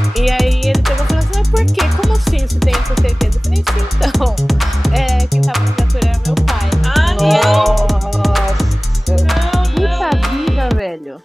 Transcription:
0.04 closed hi-hat medium
0.16 0.31 D#1 loud
0.16 closed hi-hat medium
0.28 closed hi-hat medium
0.39 0.55 G#1 loud
0.39 kick loud
0.39 closed hi-hat loud
0.51 closed hi-hat soft
0.63 0.71 G#2 loud
0.63 closed hi-hat medium
0.75 0.82 G#2 medium
0.75 kick loud
0.75 closed hi-hat medium
0.86 0.94 G#1 loud
0.86 clap loud
0.86 closed hi-hat medium
0.98 1.06 G#1 loud
0.98 closed hi-hat medium
1.09 1.25 G#2 medium
1.09 kick medium
1.09 closed hi-hat medium
1.21 closed hi-hat medium
1.33 1.58 G#1 loud
1.33 closed hi-hat medium
1.45 closed hi-hat medium
1.57 1.72 G#2 loud
1.57 closed hi-hat medium
1.68 closed hi-hat soft
1.80 1.95 D#2 medium
1.80 clap loud
1.80 closed hi-hat medium
1.91 closed hi-hat medium
2.03 2.19 A#1 loud
2.03 kick loud
2.03 closed hi-hat medium
2.15 closed hi-hat medium
2.27 2.42 D#1 loud
2.27 kick loud
2.27 closed hi-hat medium
2.39 closed hi-hat soft
2.50 2.58 D#2 loud
2.50 closed hi-hat medium
2.62 2.70 D#2 loud
2.62 kick medium
2.62 closed hi-hat medium
2.74 2.81 D#1 loud
2.74 clap loud
2.74 closed hi-hat medium
2.86 2.93 D#1 loud
2.86 closed hi-hat medium
2.97 3.13 D#2 loud
2.97 kick medium
2.97 closed hi-hat medium
3.09 closed hi-hat soft
3.21 3.36 D#1 loud
3.21 kick medium
3.21 closed hi-hat medium
3.32 closed hi-hat medium
3.44 3.59 D#2 loud
3.44 closed hi-hat medium
3.56 closed hi-hat soft
3.68 3.83 A#1 loud
3.68 clap loud
3.68 closed hi-hat loud
3.79 closed hi-hat medium
3.91 4.06 G#1 medium
3.91 closed hi-hat medium
4.02 closed hi-hat medium
4.14 4.30 C#2 loud
4.14 kick loud
4.14 closed hi-hat loud
4.26 closed hi-hat soft
4.38 4.45 C#3 loud
4.38 closed hi-hat medium
4.50 4.57 C#3 medium
4.50 kick medium
4.50 closed hi-hat medium
4.61 4.69 C#2 loud
4.61 clap loud
4.61 closed hi-hat medium
4.73 4.81 C#2 loud
4.73 closed hi-hat medium
4.84 5.00 C#3 medium
4.84 kick medium
4.84 closed hi-hat medium
4.96 closed hi-hat medium
5.08 5.23 C#2 loud
5.08 closed hi-hat medium
5.20 closed hi-hat medium
5.32 5.47 C#3 loud
5.32 closed hi-hat medium
5.43 closed hi-hat medium
5.55 5.70 G#2 loud
5.55 clap loud
5.55 closed hi-hat loud
5.67 closed hi-hat medium
5.78 5.94 A#1 medium
5.78 kick loud
5.78 closed hi-hat medium
5.90 closed hi-hat medium
6.02 6.17 D#2 loud
6.02 kick loud
6.02 closed hi-hat loud
6.14 closed hi-hat soft
6.25 6.33 D#3 loud
6.25 closed hi-hat medium
6.37 6.45 D#3 loud
6.37 kick medium
6.37 closed hi-hat medium
6.49 6.56 D#2 loud
6.49 clap loud
6.49 closed hi-hat medium
6.60 6.68 D#2 loud
6.60 closed hi-hat medium
6.72 6.88 D#3 loud
6.72 kick medium
6.72 closed hi-hat medium
6.84 closed hi-hat medium
6.96 7.11 D#2 loud
6.96 kick medium
6.96 closed hi-hat medium
7.07 closed hi-hat medium
7.19 7.34 D#3 medium
7.19 closed hi-hat medium
7.31 closed hi-hat medium
7.42 7.58 G#2 medium
7.42 clap loud
7.42 closed hi-hat loud
7.54 closed hi-hat medium
7.66 7.91 D#1 loud
7.66 closed hi-hat medium
7.77 closed hi-hat medium
7.89 8.05 G#1 loud
7.89 kick loud
7.89 closed hi-hat loud
8.01 closed hi-hat soft
8.13 8.21 G#2 medium
8.13 closed hi-hat medium
8.25 8.32 G#2 loud
8.25 kick medium
8.25 closed hi-hat medium
8.36 8.44 G#1 loud
8.36 clap loud
8.36 closed hi-hat medium
8.48 8.56 G#1 loud
8.48 closed hi-hat medium
8.60 8.75 G#2 medium
8.60 kick medium
8.60 closed hi-hat medium
8.71 closed hi-hat medium
8.83 8.99 D#1 loud
8.83 closed hi-hat medium
8.95 closed hi-hat medium
9.07 9.32 D#2 medium
9.07 closed hi-hat medium
9.18 closed hi-hat soft
9.30 9.45 A#1 loud
9.30 clap loud
9.30 closed hi-hat medium
9.42 closed hi-hat medium
9.53 9.69 A#1 medium
9.53 kick loud
9.53 closed hi-hat medium
9.65 closed hi-hat medium
9.77 kick loud
10.12 kick medium
10.24 clap loud
10.47 kick medium
10.71 kick medium

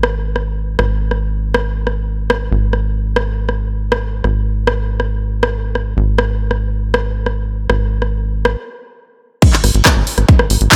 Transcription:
0.00 0.77 G#1 medium
0.00 cross-stick medium
0.36 cross-stick soft
0.79 2.49 G#1 medium
0.79 cross-stick medium
1.11 cross-stick soft
1.54 cross-stick medium
1.87 cross-stick soft
2.30 cross-stick medium
2.52 4.22 G#1 medium
2.73 cross-stick soft
3.16 cross-stick medium
3.49 cross-stick soft
3.92 cross-stick medium
4.24 5.95 G#1 medium
4.24 cross-stick soft
4.67 cross-stick medium
5.00 cross-stick soft
5.43 cross-stick medium
5.75 cross-stick soft
5.97 7.67 G#1 medium
6.18 cross-stick medium
6.51 cross-stick soft
6.94 cross-stick medium
7.26 cross-stick soft
7.70 8.56 G#1 medium
7.70 cross-stick medium
8.02 cross-stick soft
8.45 cross-stick medium
9.42 kick loud
9.42 closed hi-hat medium
9.42 crash loud
9.53 clap soft
9.64 9.71 G#1 loud
9.64 cross-stick soft
9.64 open hi-hat loud
9.75 9.81 G#1 medium
9.75 closed hi-hat medium
9.85 kick loud
9.85 cross-stick medium
9.85 clap loud
9.85 closed hi-hat medium
9.96 10.03 G#1 medium
10.07 open hi-hat loud
10.18 10.25 G#1 medium
10.18 cross-stick soft
10.18 closed hi-hat medium
10.29 kick loud
10.29 closed hi-hat medium
10.39 cross-stick medium
10.50 10.57 G#1 medium
10.50 open hi-hat loud
10.61 10.68 G#1 medium
10.61 closed hi-hat medium
10.72 kick loud
10.72 cross-stick soft
10.72 clap loud
10.72 closed hi-hat medium

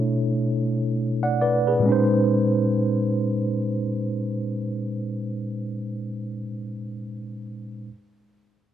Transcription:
0.00 1.87 B2 medium
0.00 1.86 A3 medium
0.00 1.87 D4 medium
0.00 1.86 E4 medium
0.00 1.86 C#5 medium
1.23 1.40 D5 soft
1.23 1.40 F#5 medium
1.42 1.66 B4 medium
1.42 1.66 D5 medium
1.67 2.09 G#4 medium
1.67 2.09 B4 medium
1.80 6.36 A#2 medium
1.80 6.39 G#3 medium
1.86 6.42 C#4 medium
1.86 6.45 D#4 medium
1.92 6.48 C5 medium

